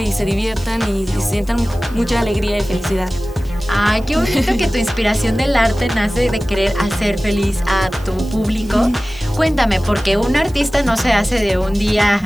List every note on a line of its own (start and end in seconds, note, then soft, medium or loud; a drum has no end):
0.00 12.09 F4 medium
0.00 12.09 G#4 medium
0.00 12.09 C5 medium
0.00 12.09 G#5 medium
0.05 0.25 F1 loud
0.05 0.20 G#2 medium
0.05 open hi-hat loud
0.05 shaker medium
0.19 0.33 F3 medium
0.19 closed hi-hat medium
0.30 0.38 F2 loud
0.30 kick loud
0.30 closed hi-hat medium
0.30 shaker medium
0.44 open hi-hat medium
0.56 0.76 F1 medium
0.56 0.64 F2 medium
0.56 cross-stick medium
0.56 open hi-hat loud
0.56 shaker medium
0.69 snare medium
0.69 closed hi-hat medium
0.81 kick loud
0.81 snare loud
0.81 clap loud
0.81 closed hi-hat medium
0.81 shaker medium
1.07 1.27 F1 loud
1.07 1.34 G#2 loud
1.07 snare soft
1.07 open hi-hat loud
1.07 shaker medium
1.20 closed hi-hat medium
1.33 1.44 F3 medium
1.33 kick loud
1.33 closed hi-hat medium
1.33 shaker loud
1.46 1.55 D#1 loud
1.58 1.78 F1 medium
1.58 1.85 F2 loud
1.58 open hi-hat loud
1.58 shaker medium
1.71 clap soft
1.71 closed hi-hat medium
1.71 closed hi-hat soft
1.83 1.91 G#2 medium
1.83 kick loud
1.83 snare loud
1.83 clap loud
1.83 closed hi-hat medium
1.83 shaker loud
1.97 2.11 F3 medium
2.08 2.29 F1 medium
2.08 2.24 G#2 medium
2.08 open hi-hat loud
2.08 shaker medium
2.22 2.26 F3 medium
2.22 cross-stick medium
2.22 closed hi-hat medium
2.34 2.45 F2 medium
2.34 kick loud
2.34 closed hi-hat soft
2.34 shaker medium
2.47 cross-stick medium
2.60 2.79 F1 loud
2.60 2.64 A#2 medium
2.60 cross-stick medium
2.60 open hi-hat loud
2.60 shaker medium
2.72 2.77 F3 loud
2.72 snare soft
2.72 closed hi-hat medium
2.84 2.92 F3 medium
2.84 kick loud
2.84 snare loud
2.84 clap loud
2.84 closed hi-hat soft
2.84 shaker medium
3.10 3.30 F1 loud
3.10 3.18 F2 medium
3.10 open hi-hat loud
3.10 shaker medium
3.24 closed hi-hat medium
3.36 3.43 F2 loud
3.36 kick loud
3.36 cross-stick medium
3.36 closed hi-hat soft
3.36 shaker medium
3.49 3.59 D#1 medium
3.49 3.59 F3 medium
3.61 3.81 F1 medium
3.61 open hi-hat loud
3.61 shaker medium
3.75 3.79 G#2 loud
3.75 clap soft
3.75 closed hi-hat medium
3.87 4.02 F#2 medium
3.87 kick loud
3.87 snare loud
3.87 clap loud
3.87 closed hi-hat medium
3.87 shaker medium
4.00 4.14 F2 medium
4.00 snare soft
4.12 4.32 F1 loud
4.12 4.27 G#2 loud
4.12 open hi-hat loud
4.12 shaker medium
4.25 4.39 F3 medium
4.25 closed hi-hat medium
4.38 4.45 F2 loud
4.38 kick loud
4.38 closed hi-hat soft
4.38 shaker medium
4.51 open hi-hat medium
4.63 4.83 F1 loud
4.63 4.70 F2 medium
4.63 cross-stick medium
4.63 open hi-hat loud
4.63 shaker medium
4.76 snare soft
4.76 closed hi-hat medium
4.88 kick loud
4.88 snare loud
4.88 clap loud
4.88 closed hi-hat soft
4.88 shaker medium
5.14 5.34 F1 loud
5.14 5.41 G#2 loud
5.14 snare soft
5.14 open hi-hat loud
5.14 shaker medium
5.27 closed hi-hat medium
5.39 5.50 F3 medium
5.39 kick loud
5.39 closed hi-hat soft
5.39 shaker medium
5.53 5.62 D#1 loud
5.65 5.85 F1 medium
5.65 5.92 F2 loud
5.65 open hi-hat loud
5.65 shaker medium
5.78 clap soft
5.78 closed hi-hat medium
5.78 closed hi-hat soft
5.90 5.98 G#2 medium
5.90 kick loud
5.90 snare loud
5.90 clap loud
5.90 closed hi-hat medium
5.90 shaker medium
6.04 6.17 F3 medium
6.16 6.35 F1 loud
6.16 6.30 G#2 loud
6.16 open hi-hat loud
6.16 shaker medium
6.29 6.33 F3 medium
6.29 cross-stick medium
6.29 closed hi-hat medium
6.41 6.52 F2 medium
6.41 kick loud
6.41 closed hi-hat soft
6.41 shaker medium
6.54 cross-stick medium
6.54 shaker soft
6.66 6.86 F1 loud
6.66 6.71 A#2 medium
6.66 cross-stick medium
6.66 open hi-hat loud
6.66 shaker medium
6.80 6.84 F3 loud
6.80 snare soft
6.80 closed hi-hat medium
6.80 shaker medium
6.92 7.19 F3 medium
6.92 kick loud
6.92 snare loud
6.92 clap loud
6.92 closed hi-hat soft
6.92 shaker medium
7.05 shaker soft
7.17 7.37 F1 loud
7.17 7.25 F2 loud
7.17 open hi-hat loud
7.17 shaker medium
7.31 closed hi-hat medium
7.31 shaker medium
7.42 7.50 F2 loud
7.42 kick loud
7.42 cross-stick medium
7.42 closed hi-hat medium
7.42 shaker loud
7.42 shaker medium
7.56 7.65 D#1 medium
7.56 7.66 F3 medium
7.56 shaker soft
7.68 7.88 F1 medium
7.68 open hi-hat loud
7.68 shaker medium
7.81 7.85 G#2 loud
7.81 clap soft
7.81 closed hi-hat medium
7.81 shaker medium
7.94 8.08 F#2 medium
7.94 kick loud
7.94 snare loud
7.94 clap loud
7.94 closed hi-hat medium
7.94 shaker medium
8.07 8.21 F2 medium
8.07 snare soft
8.07 shaker soft
8.19 8.39 F1 loud
8.19 8.34 G#2 loud
8.19 8.27 C4 medium
8.19 8.27 F4 medium
8.19 8.27 G#4 medium
8.19 open hi-hat loud
8.19 shaker medium
8.32 8.46 F3 medium
8.32 closed hi-hat medium
8.32 shaker medium
8.45 8.52 F2 loud
8.45 kick loud
8.45 closed hi-hat soft
8.45 shaker medium
8.58 open hi-hat medium
8.58 shaker soft
8.70 8.90 F1 medium
8.70 8.77 F2 medium
8.70 cross-stick medium
8.70 open hi-hat loud
8.70 shaker medium
8.83 snare soft
8.83 closed hi-hat medium
8.83 shaker medium
8.95 kick loud
8.95 snare loud
8.95 clap loud
8.95 closed hi-hat medium
8.95 shaker medium
9.08 shaker soft
9.21 9.40 F1 loud
9.21 9.48 G#2 loud
9.21 snare soft
9.21 open hi-hat loud
9.21 shaker medium
9.34 closed hi-hat medium
9.34 shaker medium
9.46 9.57 F3 medium
9.46 kick loud
9.46 closed hi-hat soft
9.46 shaker medium
9.59 9.69 D#1 loud
9.59 shaker soft
9.72 9.91 F1 medium
9.72 9.99 F2 loud
9.72 open hi-hat loud
9.72 shaker medium
9.85 clap soft
9.85 closed hi-hat medium
9.85 closed hi-hat soft
9.85 shaker medium
9.97 10.04 G#2 medium
9.97 kick loud
9.97 snare loud
9.97 clap loud
9.97 closed hi-hat medium
9.97 shaker medium
9.97 shaker loud
10.10 10.24 F3 medium
10.10 shaker soft
10.22 10.42 F1 loud
10.22 10.37 G#2 loud
10.22 10.30 C4 medium
10.22 10.30 F4 medium
10.22 10.30 G#4 loud
10.22 open hi-hat loud
10.22 shaker medium
10.36 10.40 F3 medium
10.36 cross-stick medium
10.36 closed hi-hat medium
10.36 shaker medium
10.48 10.59 F2 medium
10.48 kick loud
10.48 closed hi-hat medium
10.48 shaker medium
10.61 cross-stick medium
10.61 shaker soft
10.73 10.93 F1 loud
10.73 10.78 A#2 medium
10.73 cross-stick medium
10.73 open hi-hat loud
10.73 shaker medium
10.86 10.91 F3 loud
10.86 snare soft
10.86 closed hi-hat medium
10.86 shaker medium
10.99 11.26 F3 medium
10.99 kick loud
10.99 snare loud
10.99 clap loud
10.99 closed hi-hat medium
10.99 shaker medium
11.12 shaker soft
11.24 11.44 F1 medium
11.24 11.31 F2 loud
11.24 open hi-hat loud
11.24 shaker medium
11.37 closed hi-hat medium
11.37 shaker medium
11.49 11.57 F2 loud
11.49 kick loud
11.49 cross-stick medium
11.49 closed hi-hat medium
11.49 shaker medium
11.63 11.72 D#1 loud
11.63 11.73 F3 medium
11.63 shaker soft
11.75 11.95 F1 medium
11.75 open hi-hat loud
11.75 shaker medium
11.88 11.92 G#2 loud
11.88 clap soft
11.88 closed hi-hat medium
11.88 shaker medium
12.00 12.09 F#2 medium
12.00 kick loud
12.00 snare loud
12.00 clap loud
12.00 closed hi-hat medium
12.00 shaker medium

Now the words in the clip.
y se diviertan y, y sientan mucha alegría y felicidad. Ay, qué bonito que tu inspiración del arte nace de querer hacer feliz a tu público. Cuéntame, porque un artista no se hace de un día